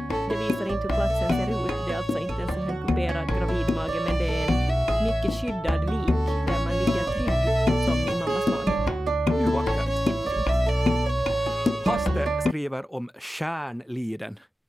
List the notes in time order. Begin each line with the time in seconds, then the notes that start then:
0.10 A1 C#4 A4, high bongo, high conga
0.30 E4 C#5, high bongo, high conga
0.50 high bongo, high conga, claves
0.69 A1 D5, high bongo, high conga
0.89 B1 E5, high bongo, high conga
1.10 A4, high conga
1.29 B1 F#4 D5, high bongo, low bongo, high conga, claves
1.49 C#5, high bongo, high conga
1.69 A1 G#4, high bongo, high conga, claves
1.89 C#5, high conga
2.09 high bongo, high conga
2.29 A1 A4, high bongo, high conga, claves
2.49 D2 D5, high bongo, high conga
2.68 F#4, high bongo, high conga
2.88 D2, high bongo, low bongo, high conga, claves
3.08 C#4, high bongo
3.29 A1 C#4 A4, high bongo, high conga
3.48 E4 C#5, high bongo, high conga
3.68 high bongo, high conga, claves
3.88 A1 D5, high bongo, high conga
4.08 B1 D5, high bongo, high conga
4.28 A4, high conga
4.48 B1 F#4, high bongo, low bongo, high conga, claves
4.68 E5, high bongo, high conga
4.88 A1 G#4, high bongo, high conga, claves
5.08 C#5, high conga
5.28 high bongo, high conga
5.47 A1 A4, high bongo, high conga, claves
5.67 D2 D5, high bongo, high conga
5.87 F#4, high bongo, high conga
6.08 D2 A4, high bongo, low bongo, high conga, claves
6.27 C#4, high bongo
6.47 A1 C#4 C#5, high bongo, high conga
6.68 C#5, high conga
6.87 E4, high bongo, high conga, claves
7.07 A1 D5
7.17 A1
7.27 B1 E5, high bongo, high conga
7.47 A4, high conga
7.67 D5, high bongo, low bongo, high conga, claves
7.87 C#5, high conga
8.07 A1 C#5, high bongo, high conga, claves
8.27 G#4 C#5, high bongo, high conga
8.47 high bongo, high conga
8.66 A1 D4, high bongo, high conga, low conga, claves
8.77 A1
8.86 D2 F#4, high bongo, high conga
9.07 D4, high conga
9.27 A4, high bongo, low bongo, high conga, claves
9.47 E4, high bongo, high conga
9.66 A1 C#4 C#5, high bongo, high conga
9.86 C#5, high conga
10.06 E4, high bongo, high conga, claves
10.26 A1 D5
10.36 A1
10.46 B1 E5, high bongo, high conga
10.66 A4 D5, high conga
10.86 high bongo, low bongo, high conga, claves
11.06 C#5
11.26 A1, high bongo, high conga, claves
11.46 G#4, high bongo, high conga
11.66 high bongo, high conga
11.86 A1 D4, high bongo, high conga, low conga, claves
11.96 C#2
12.06 D2 F#4, high bongo, high conga, low conga
12.26 D4, high conga
12.45 high bongo, low bongo, high conga, claves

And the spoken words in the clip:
Det visar inte hur platsen ser ut. Det är alltså inte en sån här kuperad gravidmage, men det är en mycket skyddad vik där man ligger trygg som i mammas mage. Nu vackert. Jättefint. Haste skriver om Stjärnliden